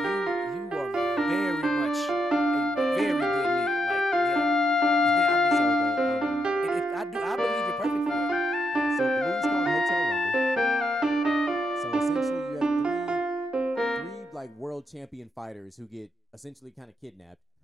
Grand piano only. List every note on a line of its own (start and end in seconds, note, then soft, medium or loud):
0.04 0.21 G4 medium
0.26 0.61 F4 medium
0.71 0.89 G4 medium
0.94 1.11 F4 medium
1.17 1.52 D4 medium
1.63 1.97 D4 medium
2.09 2.26 F4 medium
2.31 2.66 D4 medium
2.77 2.94 C4 medium
2.99 3.17 D4 medium
3.22 3.39 G4 medium
3.45 3.79 F4 medium
3.90 4.08 G4 medium
4.13 4.30 F4 medium
4.36 4.71 D4 medium
4.82 5.17 D4 medium
5.28 5.46 F4 medium
5.51 5.86 D4 medium
5.97 6.15 C4 medium
6.21 6.39 D4 medium
6.45 6.62 G4 medium
6.68 7.04 F4 medium
7.15 7.32 G4 medium
7.38 7.73 A#3 medium
7.84 8.01 D4 medium
8.06 8.24 D4 medium
8.29 8.64 F4 medium
8.75 8.93 D4 medium
8.99 9.33 C4 medium
9.43 9.61 D4 medium
9.66 9.84 F4 medium
9.89 10.23 F4 medium
10.34 10.51 C4 medium
10.56 10.91 A#3 medium
11.02 11.20 D4 medium
11.25 11.42 D4 medium
11.47 11.82 F4 medium
11.93 12.11 D4 medium
12.15 12.50 C4 medium
12.61 12.79 D4 medium
12.85 13.02 F4 medium
13.08 13.43 F4 medium
13.53 13.71 C4 medium
13.77 13.99 A#3 medium